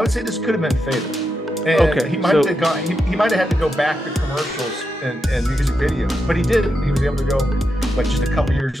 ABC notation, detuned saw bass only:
X:1
M:4/4
L:1/8
Q:"Swing 16ths" 1/4=139
K:G#m
V:1 name="Detuned saw bass" clef=bass
G,,,2 B,,,4 G,,,2 | G,,,4 G,,,2 G,,,2- | G,,,2 G,,,3 G,,, z2 | G,,,2 B,,,4 F,,,2- |
F,,,2 G,,,3 G,,,2 D,, |]